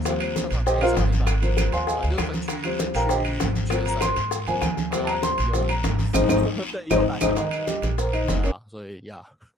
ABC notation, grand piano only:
X:1
M:4/4
L:1/8
Q:1/4=197
K:Eb
V:1 name="Grand piano"
z4 [Gceg] [FBcf] z2 | z3 [cfac'] [Aefa] z3 | z3 [Bfgb] [Gceg] z3 | z b c'3 a3 |
z [=ab] c'3 b3 | [A,CE] [A,CE] z3 [A,CE] z [A,CE] | [E,E]2 [G,G]2 [B,B] [Ee]2 [_D_d] |]
V:2 name="Grand piano" clef=bass
[F,G,C]3 z4 z | z [F,B,C]6- [F,B,C] | z [F,G,C]6- [F,G,C] | [F,B,C]3 z2 [F,B,C] z2 |
[F,G,C]3 z [F,G,C] z3 | z8 | z8 |]